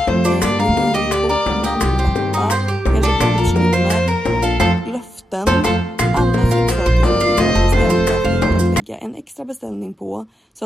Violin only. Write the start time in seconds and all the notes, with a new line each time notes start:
0.08 C5
0.42 D5
0.59 F5
0.94 D#5
1.12 D5
1.29 D5
1.64 G4
3.04 A4
3.56 A#4
3.73 C5
4.08 A#4
4.43 A4
4.60 A4
5.47 A4
5.65 A4
6.35 A#4
6.70 C5
7.05 D5
7.40 D#5
7.74 C5